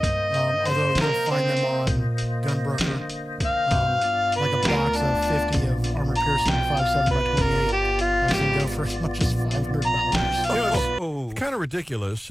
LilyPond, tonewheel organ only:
\new Staff \with { instrumentName = "Tonewheel organ" } { \time 12/8 \key g \phrygian \tempo 4. = 65 <bes c'' ees''>1. | <fis' b' c''>8 <b f' d''>1~ <b f' d''>4. | <b f' d''>1. | }